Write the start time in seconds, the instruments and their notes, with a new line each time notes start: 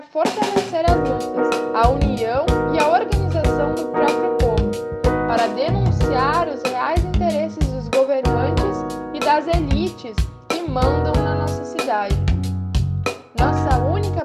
0.25 snare
0.42 snare
0.56 snare
0.87 fingered electric bass G#1, grand piano B3 D#4 F#4 A#4, kick, closed hi-hat
1.05 cross-stick
1.20 vibraphone C#5, closed hi-hat
1.36 grand piano B3 D#4 F#4 A#4
1.42 vibraphone F#5
1.52 cross-stick, closed hi-hat
1.83 fingered electric bass G#1, kick, closed hi-hat
2.01 fingered electric bass G#2, kick
2.17 closed hi-hat
2.35 muted fingered electric bass stroke
2.47 fingered electric bass G#1, grand piano B3 D#4 F#4 A#4, kick, closed hi-hat
2.80 cross-stick, closed hi-hat
3.12 fingered electric bass F#1, kick, closed hi-hat
3.31 cross-stick
3.43 fingered electric bass G#1, grand piano B3 D#4 F#4 A#4, kick, closed hi-hat
3.77 closed hi-hat
3.93 grand piano A#3 D#4 F#4 A#4
4.00 grand piano B3
4.08 vibraphone A#4, cross-stick, closed hi-hat
4.32 vibraphone C#5
4.39 fingered electric bass G#1, kick, closed hi-hat
4.58 fingered electric bass G#2, kick
4.73 closed hi-hat
4.92 muted fingered electric bass stroke
5.04 fingered electric bass G#1, grand piano B3 D#4 F#4 B4, kick, closed hi-hat
5.37 snare
5.68 fingered electric bass B1, mid tom
5.86 floor tom
6.00 fingered electric bass G#1, grand piano B3 D#4 F#4 A#4, kick, closed hi-hat
6.18 cross-stick
6.33 closed hi-hat
6.65 cross-stick, closed hi-hat
6.96 fingered electric bass G#1, kick, closed hi-hat
7.14 fingered electric bass G#2, kick
7.30 closed hi-hat
7.61 fingered electric bass G#1, kick, closed hi-hat
7.93 cross-stick, closed hi-hat
8.23 fingered electric bass F#1, grand piano B3 D#4 F#4 A#4, kick, closed hi-hat
8.56 fingered electric bass G#1, grand piano B3 D#4 F#4 C#5, kick, closed hi-hat
8.90 closed hi-hat
9.22 cross-stick, closed hi-hat
9.53 fingered electric bass G#1, kick, closed hi-hat
9.71 fingered electric bass G#2, kick
9.86 closed hi-hat
10.18 kick, closed hi-hat
10.50 cross-stick, closed hi-hat
10.68 fingered electric bass G#1
10.81 fingered electric bass E1, grand piano B3 D#4 F#4 A#4, kick, closed hi-hat
11.13 fingered electric bass F#1, grand piano B3 C#4 E4 G#4, kick, closed hi-hat
11.47 closed hi-hat
11.79 cross-stick, closed hi-hat
12.10 fingered electric bass F#1, kick, closed hi-hat
12.28 fingered electric bass F#2, kick
12.44 closed hi-hat
12.75 fingered electric bass F#1, kick, closed hi-hat
13.06 cross-stick, closed hi-hat
13.38 fingered electric bass F#1, grand piano A#3 C#4 D#4 F#4, kick, closed hi-hat
13.57 cross-stick
13.71 fingered electric bass F#1, kick, closed hi-hat
14.03 closed hi-hat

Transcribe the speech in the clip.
fortalecer as lutas, a união e a organização do próprio povo, para denunciar os reais interesses dos governantes e das elites que mandam na nossa cidade. Nossa única